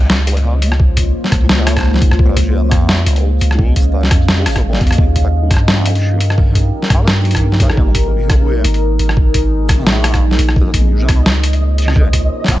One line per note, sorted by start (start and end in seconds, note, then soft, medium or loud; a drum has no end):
0.00 1.13 C#2 loud
0.00 2.16 A#3 medium
0.00 2.16 F4 medium
0.00 2.16 C5 medium
0.00 2.16 C#5 medium
0.10 snare loud
0.27 closed hi-hat medium
0.37 closed hi-hat soft
0.62 closed hi-hat medium
0.72 cross-stick medium
0.80 kick loud
0.97 kick medium
0.97 closed hi-hat medium
1.24 snare soft
1.32 2.10 C#2 loud
1.32 kick loud
1.32 cross-stick medium
1.32 closed hi-hat medium
1.49 snare loud
1.67 cross-stick medium
1.67 closed hi-hat medium
1.77 kick medium
1.77 cross-stick medium
1.77 closed hi-hat soft
1.79 cross-stick soft
1.81 cross-stick soft
1.83 cross-stick soft
1.86 cross-stick soft
1.89 cross-stick soft
1.91 cross-stick soft
1.91 snare soft
1.96 snare soft
1.99 kick loud
1.99 snare soft
1.99 closed hi-hat medium
2.11 2.73 C#2 loud
2.11 cross-stick medium
2.19 4.95 C#4 medium
2.19 4.95 G#4 medium
2.19 4.95 D#5 medium
2.19 4.95 F5 medium
2.19 kick loud
2.37 kick medium
2.37 closed hi-hat medium
2.71 3.05 F2 loud
2.71 kick loud
2.71 cross-stick medium
2.71 closed hi-hat medium
2.89 snare loud
3.06 3.40 C#2 loud
3.06 closed hi-hat medium
3.16 closed hi-hat soft
3.41 4.13 C#2 medium
3.41 closed hi-hat medium
3.51 cross-stick medium
3.59 kick loud
3.76 kick medium
3.76 closed hi-hat medium
4.03 snare soft
4.11 4.48 F2 loud
4.11 kick loud
4.11 cross-stick medium
4.11 closed hi-hat medium
4.28 snare loud
4.46 4.82 G#1 medium
4.46 cross-stick medium
4.46 closed hi-hat medium
4.56 kick medium
4.56 cross-stick soft
4.56 closed hi-hat soft
4.73 snare soft
4.81 4.97 F2 loud
4.81 kick loud
4.81 closed hi-hat soft
4.87 cross-stick soft
4.87 closed hi-hat soft
4.92 closed hi-hat medium
4.98 5.52 D#2 loud
4.98 7.75 D#4 medium
4.98 7.75 G4 medium
4.98 10.52 A#4 medium
4.98 kick loud
5.16 kick medium
5.16 closed hi-hat medium
5.51 6.72 G2 loud
5.51 kick loud
5.51 cross-stick soft
5.51 closed hi-hat medium
5.54 cross-stick soft
5.57 cross-stick soft
5.68 snare loud
5.86 closed hi-hat medium
5.95 closed hi-hat soft
6.20 closed hi-hat medium
6.30 cross-stick soft
6.38 kick loud
6.55 kick medium
6.55 closed hi-hat medium
6.82 snare soft
6.90 7.71 G2 loud
6.90 kick loud
6.90 cross-stick medium
6.90 closed hi-hat medium
7.08 snare loud
7.25 closed hi-hat soft
7.31 cross-stick medium
7.31 closed hi-hat soft
7.35 kick medium
7.35 closed hi-hat soft
7.37 closed hi-hat medium
7.52 snare soft
7.54 snare soft
7.57 snare soft
7.59 kick loud
7.59 snare soft
7.59 closed hi-hat medium
7.61 snare soft
7.64 snare soft
7.67 8.31 G#1 loud
7.67 cross-stick medium
7.67 snare soft
7.77 10.54 D#4 medium
7.77 10.54 G#4 medium
7.77 kick loud
7.95 kick medium
7.95 closed hi-hat medium
8.30 8.64 A#1 loud
8.30 kick loud
8.30 cross-stick medium
8.30 closed hi-hat medium
8.64 8.98 G#1 loud
8.64 closed hi-hat medium
8.74 closed hi-hat soft
8.99 9.71 G#1 medium
8.99 closed hi-hat medium
9.09 cross-stick medium
9.17 kick loud
9.34 kick medium
9.34 closed hi-hat medium
9.69 10.38 A#1 loud
9.69 kick loud
9.69 cross-stick medium
9.69 closed hi-hat medium
9.87 snare loud
10.04 cross-stick medium
10.04 closed hi-hat medium
10.14 kick medium
10.14 cross-stick medium
10.14 closed hi-hat soft
10.31 snare soft
10.39 10.55 A#1 medium
10.39 closed hi-hat medium
10.49 cross-stick medium
10.56 11.10 A#1 loud
10.56 12.58 A#3 medium
10.56 12.58 F4 medium
10.56 12.58 C5 medium
10.56 12.58 C#5 medium
10.56 12.58 D#5 medium
10.56 kick loud
10.74 kick medium
10.74 closed hi-hat medium
11.09 12.30 C#2 loud
11.09 kick loud
11.09 cross-stick medium
11.09 closed hi-hat medium
11.26 snare loud
11.43 closed hi-hat medium
11.53 closed hi-hat soft
11.78 closed hi-hat medium
11.88 cross-stick medium
11.96 kick loud
12.13 kick medium
12.13 closed hi-hat medium
12.44 12.58 C#2 loud
12.44 kick loud
12.44 cross-stick medium
12.44 snare soft
12.44 closed hi-hat medium